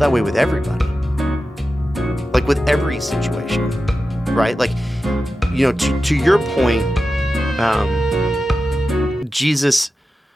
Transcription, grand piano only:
0.00 F#3 A#3 C#4
0.06 F4
1.95 F#3 A#3 C#4 F4
2.35 C#4 F#4
2.57 D#4 G#4
2.73 F4 A#4
2.95 G#4 C#5
3.08 G#3 C4
3.12 C#4 F4
6.17 F#3 A#3 C#4
6.22 F5

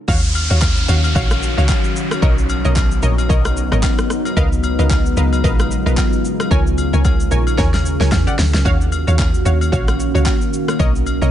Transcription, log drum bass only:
0.08 D#2
0.51 D#2
0.89 D#2
1.16 A#1
1.58 C#2
2.23 B1
2.65 B1
3.03 A#1
3.30 B1
3.72 G#1
4.37 C#2
4.79 C#2
5.17 C#2
5.44 A#1
5.86 B1
6.51 C#2
6.93 C#2
7.31 A#1
7.58 D#2
8.01 C#2
8.12 E2
8.38 D2
8.54 C#2
8.65 D#2
9.08 D#2
9.46 D#2
9.73 A#1
10.15 C#2
10.80 B1
11.22 B1

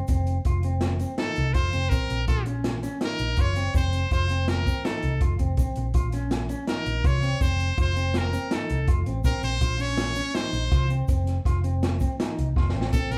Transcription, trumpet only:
1.19 A4
1.54 C5
1.90 A#4
2.28 A4
3.05 A#4
3.41 C#5
3.76 C5
4.13 C5
4.49 A#4
4.85 A4
6.69 A#4
7.06 C#5
7.42 C5
7.81 C5
8.18 A#4
8.54 A4
9.26 A#4
9.44 C5
9.81 C#5
10.35 C5
12.93 A4
13.12 A#4

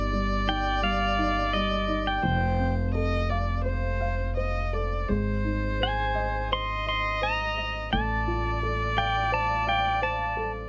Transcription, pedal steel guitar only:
0.49 G5
0.83 F5
1.53 D#5
2.07 G5
5.83 G#5
6.53 C6
6.89 C6
7.23 A#5
7.93 A5
8.98 G5
9.34 A5
9.69 G5
10.03 A5

